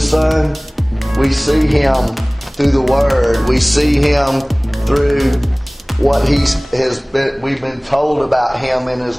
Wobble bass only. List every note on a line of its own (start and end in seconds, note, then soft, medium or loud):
0.08 0.43 B1 loud
0.91 1.23 A1 loud
1.25 1.46 A1 medium
1.48 1.82 A1 loud
1.84 2.06 G1 loud
2.64 3.09 A1 medium
3.11 3.22 A1 loud
3.24 3.45 A1 loud
3.47 3.79 A1 medium
3.81 4.15 B1 loud
4.64 4.95 A1 loud
4.97 5.19 A1 medium
5.20 5.54 B1 loud
6.03 6.35 A1 loud
6.36 6.58 E1 loud